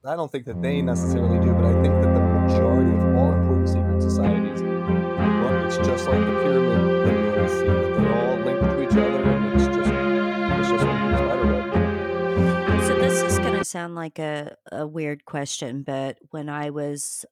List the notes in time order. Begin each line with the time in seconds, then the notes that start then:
0.49 F2 G#3 C4 G4 C5
4.24 F2 F3 G#3 F4 G4 C5
4.87 F2 G3
5.18 F2 G#3
5.49 F2 F3
5.80 F2 G3
6.11 F2 G#3
6.74 F2 G3
7.05 F2 G#3
7.37 F2 F3
7.67 F2 G3
7.98 C#2 G#3 F4 C#5
8.61 C#2 F3
8.92 C#2 G#3 F4
9.23 C#2 C#3
9.55 C#2 F3
9.86 C#2 G#3
10.49 C#2 F3
10.81 C#2 G#3
11.11 C#2 C#3
11.42 C#2 F3
11.73 F2 F3 G#3 F4 G4 C5
12.36 F2 G3
12.67 F2 G#3
12.99 F2 F3
13.30 F2 G3